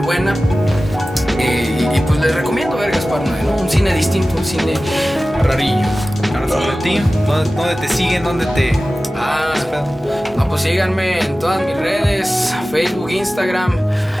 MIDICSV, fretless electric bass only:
0, 0, Header, 1, 2, 480
1, 0, Start_track
1, 0, Key_signature, 5, "minor"
1, 0, Tempo, 645161
1, 856, Time_signature, 4, 2, 24, 8
1, 10295, End_track
2, 0, Start_track
2, 0, Title_t, "Fretless electric bass"
2, 0, Program_c, 0, 35
2, 133, Note_on_c, 0, 34, 83
2, 297, Note_off_c, 0, 34, 0
2, 375, Note_on_c, 0, 42, 83
2, 794, Note_off_c, 0, 42, 0
2, 857, Note_on_c, 0, 39, 97
2, 1754, Note_off_c, 0, 39, 0
2, 2187, Note_on_c, 0, 42, 87
2, 2258, Note_off_c, 0, 42, 0
2, 2776, Note_on_c, 0, 40, 98
2, 3674, Note_off_c, 0, 40, 0
2, 3979, Note_on_c, 0, 28, 75
2, 4140, Note_off_c, 0, 28, 0
2, 4217, Note_on_c, 0, 44, 85
2, 4635, Note_off_c, 0, 44, 0
2, 4697, Note_on_c, 0, 40, 95
2, 5594, Note_off_c, 0, 40, 0
2, 5897, Note_on_c, 0, 35, 84
2, 6554, Note_off_c, 0, 35, 0
2, 10295, End_track
0, 0, End_of_file